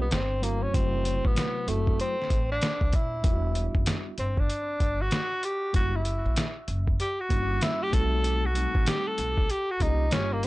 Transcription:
0.01 B3
0.11 G1 C4, snare, closed hi-hat
0.40 F#3 A3 A#3 C4 E4 F#4, closed hi-hat
0.62 C#4
0.72 F#1 C3 F#3 A3 C4 E4 F#4, kick, closed hi-hat
1.05 closed hi-hat
1.25 A1 B3, kick
1.36 snare, closed hi-hat
1.66 F#1 F#3 A3 C4 E4 F#4, closed hi-hat
1.87 kick
2.00 C4, closed hi-hat
2.22 snare
2.30 A1, kick, closed hi-hat
2.52 D4
2.61 snare, closed hi-hat
2.81 C2, kick
2.93 D#1 E4, kick, closed hi-hat
3.23 E1 G3 B3 D4 E4 F4, kick, closed hi-hat
3.33 F#4
3.55 closed hi-hat
3.75 F#1, kick
3.86 snare, closed hi-hat
4.18 G1 C4, closed hi-hat
4.37 D4, kick
4.50 closed hi-hat
4.80 G1, kick, closed hi-hat
5.02 F#4
5.11 snare, closed hi-hat
5.43 G4, closed hi-hat
5.73 F#1 G3 A#3 C#4 E4 F#4, kick, closed hi-hat
5.96 E4
6.05 closed hi-hat
6.26 A#1
6.36 snare, closed hi-hat
6.68 F#1, closed hi-hat
6.88 kick
7.00 G4, closed hi-hat
7.20 F#4
7.29 G1 G3 A#3 C#4 E4 F#4, kick, closed hi-hat
7.61 E4, snare, closed hi-hat
7.83 G4
7.91 B1 G3 A3 C4 D#4 F#4 A4, kick, closed hi-hat
8.24 closed hi-hat
8.45 F#4
8.54 G3 A3 C4 D#4 F#4, closed hi-hat
8.75 A1, kick
8.86 G4, snare, closed hi-hat
9.07 A4
9.18 B1, closed hi-hat
9.38 kick
9.50 G4, closed hi-hat
9.71 F#4
9.80 C2 G3 A#3 C#4 D#4 F4 G4, kick, closed hi-hat
10.11 G1 G3 A#3 C#4 F4 G4, snare, closed hi-hat
10.33 A#3
10.43 closed hi-hat

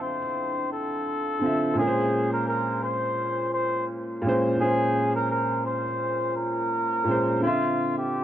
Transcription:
Already playing: D3 C4 E4 F4 F5 G5
0.02 C5
0.72 A4
1.39 D3 C4
1.43 F4 E5
1.74 A#2 G#3
1.78 C#4 G#4 A#4
1.87 C5
2.33 A#4
2.48 A#4
2.84 C5
3.54 C5
4.22 A#2 G#3
4.26 C#4 C5
4.57 A#2 G#3 G#4
4.62 C#4 C5
5.15 A#4
5.31 A#4
5.66 C5
6.37 A#4
7.04 A#2 G#3
7.09 C#4 C5
7.40 D3 C4 F4
7.44 F4 E5
7.98 G4

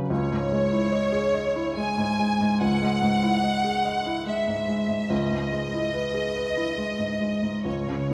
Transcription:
Already playing: C#3 F#3 D#4 F#4 B4
0.10 C#2 C#5
0.31 G#2
0.52 G#3
0.72 E4
0.92 D#5
1.12 G#4
1.34 D#5
1.56 E4
1.77 G#3 G#5
1.98 G#2
2.19 G#3
2.41 G#2
2.61 C#2 F#5
2.82 G#3
3.02 G#2
3.23 E4
3.44 D#5
3.64 G#4
3.85 D#5
4.06 E4
4.26 G#3 E5
4.48 G#2
4.68 G#3
4.89 G#2
5.10 C#2 D#5
5.31 G#2
5.52 G#3
5.74 E4
5.94 B4
6.14 G#4
6.36 B4
6.57 E4
6.78 G#3
6.99 G#2
7.20 G#3
7.43 G#2
7.65 C#2 C#5
7.88 C#3

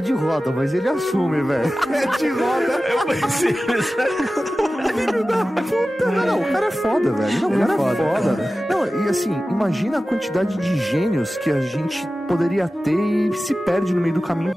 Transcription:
0.03 A#4
0.21 G#4
0.39 A#4
0.56 C5
0.76 A#4
0.94 F#4
1.13 C4
1.33 D#4
1.51 A#4
1.70 G#4
1.85 C4
2.02 C5
2.19 A#4
2.36 G#4
2.54 A#4
2.71 C5
2.88 A#4
3.04 D#4
3.21 C#4
3.40 F4
3.57 A#4
3.75 G#4
3.90 A#4
4.08 F#4
4.24 G#4
4.40 F#4
4.58 D#4
4.75 C4
4.93 A#3
5.10 G#3
5.31 F#3
5.50 D#4
5.69 C#5
5.87 C5
6.04 F#3
6.22 D#5
6.39 C#5
6.57 C5
6.75 G#4
6.93 F4
7.11 C#4
7.29 A#3
7.47 G3
7.66 D#4
7.84 C#5
8.01 C5
8.18 G3 G#3
8.38 D#5
8.55 C#5
8.73 C5
8.91 G#4
9.09 F4
9.27 C#4
9.47 A#3
9.67 G#3
9.87 D#4
10.05 C5
10.23 A#4
10.41 G#3
10.58 C#5
10.77 C5
10.97 A#4
11.15 C5
11.35 C#5
11.54 C5
11.74 D#4
11.93 C#4
12.73 D#4
12.92 F#4
13.10 F4
13.30 F#4
13.49 G#4
13.68 F#4
13.88 F4
14.07 D#4
14.27 D#4
14.31 C#4
14.45 C5

